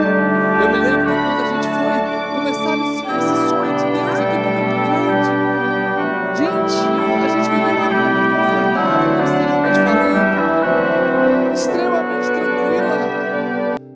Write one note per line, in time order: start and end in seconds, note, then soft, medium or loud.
0.02 0.93 D2 medium
0.02 1.03 G3 medium
0.02 1.04 A3 soft
0.02 2.55 D4 medium
0.02 1.04 D4 soft
0.02 1.07 G4 medium
0.02 1.06 D5 medium
0.54 1.55 A3 soft
0.54 1.55 D4 soft
0.54 0.94 A5 soft
1.05 1.95 D2 soft
1.05 2.58 F#3 soft
1.05 2.71 A3 soft
1.05 2.72 A3 soft
1.05 2.72 D4 soft
1.05 2.58 F#4 medium
1.05 2.71 D5 soft
1.05 1.53 B5 soft
1.56 2.56 A3 soft
1.56 2.56 D4 soft
1.56 2.07 A5 soft
2.07 2.97 D2 soft
2.07 3.09 D6 soft
2.57 3.07 A3 soft
2.57 3.08 D4 soft
3.07 4.04 B1 medium
3.07 3.58 E3 medium
3.07 8.80 G3 soft
3.07 8.74 G3 medium
3.07 4.16 B3 medium
3.07 3.61 B3 soft
3.07 3.62 D4 soft
3.07 5.95 D4 medium
3.07 3.65 E4 medium
3.07 5.95 D5 medium
3.07 3.61 G5 soft
3.62 4.15 D3 soft
3.62 4.61 B3 soft
3.62 4.61 D4 soft
3.62 4.18 D4 medium
3.62 4.61 G5 soft
4.15 4.97 B1 medium
4.15 5.07 G3 medium
4.15 5.08 A3 medium
4.15 5.10 A4 medium
4.62 5.51 B3 soft
4.62 5.51 D4 soft
4.62 5.52 G5 soft
5.09 5.88 B1 medium
5.09 5.98 G3 soft
5.09 5.57 D4 soft
5.09 5.96 G4 medium
5.53 5.97 B3 soft
5.53 6.04 B3 medium
5.53 5.98 D4 soft
5.53 5.98 G5 soft
5.97 6.87 C2 soft
5.97 6.47 F#3 medium
5.97 8.74 E4 medium
5.97 6.48 F#4 medium
5.97 8.74 E5 soft
6.03 7.03 A3 medium
6.46 6.99 E3 medium
6.46 7.44 A3 soft
6.46 7.00 E4 medium
6.46 7.44 E4 soft
6.46 7.44 G5 soft
6.99 7.80 C2 medium
6.99 7.50 G3 medium
6.99 7.91 A3 medium
6.99 7.93 A4 medium
7.47 8.33 A3 soft
7.47 7.95 A3 medium
7.47 8.33 E4 soft
7.47 8.33 G5 soft
7.90 8.67 C2 medium
7.90 8.77 G3 medium
7.90 8.38 C4 medium
7.90 8.76 G4 medium
8.35 8.77 A3 soft
8.35 8.78 B3 medium
8.35 8.77 E4 soft
8.35 8.77 G5 soft
8.76 9.54 D2 medium
8.76 9.20 E3 medium
8.76 9.61 F#3 medium
8.76 9.39 F#3 medium
8.76 9.19 C4 soft
8.76 10.46 D4 medium
8.76 9.21 E4 medium
8.76 10.29 D5 medium
8.76 9.20 F#5 medium
8.81 9.39 A3 medium
8.81 9.21 D4 medium
9.20 9.65 D3 medium
9.20 9.64 C4 soft
9.20 9.66 D4 medium
9.20 9.65 D4 medium
9.20 9.64 F#5 soft
9.64 10.51 E2 medium
9.64 11.64 E3 medium
9.64 11.71 E3 medium
9.64 9.88 G3 medium
9.64 10.59 G3 medium
9.64 10.12 B3 medium
9.64 10.12 D4 soft
9.64 9.88 G4 medium
9.64 10.12 E5 soft
9.87 10.13 A3 medium
9.87 10.12 A4 medium
10.13 10.37 G3 medium
10.13 10.62 B3 soft
10.13 10.62 D4 soft
10.13 10.39 G4 medium
10.13 10.62 E5 soft
10.38 10.62 E3 medium
10.38 10.65 E4 medium
10.62 11.55 D2 medium
10.62 11.67 F#3 medium
10.62 11.17 A3 medium
10.62 11.13 C4 soft
10.62 11.64 C4 medium
10.62 11.36 F#4 medium
10.62 11.70 C5 medium
10.62 11.14 E5 soft
10.66 11.15 D4 soft
11.15 11.68 C4 soft
11.15 11.70 C4 medium
11.15 11.69 D4 soft
11.15 11.68 E5 soft
11.66 12.66 G2 soft
11.66 13.77 D3 soft
11.66 12.77 F#3 medium
11.66 13.77 B3 soft
11.66 12.81 F#4 medium
11.66 13.77 B4 soft
12.25 13.34 B3 soft
12.25 13.34 D4 soft
12.25 12.68 D5 soft
12.79 13.77 G2 soft
12.79 13.77 G3 soft
12.79 13.77 G4 soft
12.79 13.31 E5 soft
13.36 13.77 B3 soft
13.36 13.77 D4 soft
13.36 13.77 D5 soft